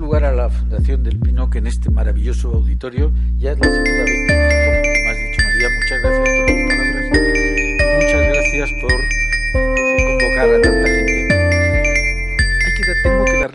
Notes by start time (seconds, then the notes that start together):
Already playing: F1
0.13 A#1
0.79 A#1
1.12 A#2
1.22 A#1
1.88 A#1
2.54 A#1
2.98 A#1
3.61 D1 C4 D4 F4 A4 A6
3.86 C7
4.07 D7
4.29 D2 D5 A6
4.51 C7
4.73 D1
4.84 D7
4.95 C7
5.38 D1 A6
5.60 C7
5.82 A6
6.04 D1 C5
6.26 D7
6.47 D1 C4 D4 F4 C5 C7
6.70 A6
7.11 D#1 D4 D#4 G4 A#4 A#6
7.35 D7
7.57 D#7
7.79 D#1 D5 A#6
8.01 D7
8.13 D#2
8.23 D#1
8.34 D#7
8.45 D7
8.89 D#1 A#6
9.11 D7
9.33 A#6
9.54 D#1 C5
9.77 D#7
9.98 D#1 D7
10.20 A#6
10.42 A#4
10.62 F1 C4 E4 F4 A4 A6
10.86 C7
11.08 D7
11.30 F2 D5 A6
11.52 C7
11.74 F1
11.84 D7
11.96 C7
12.39 F1 A6
12.61 C7
12.83 A6
13.05 F1 C5
13.27 D7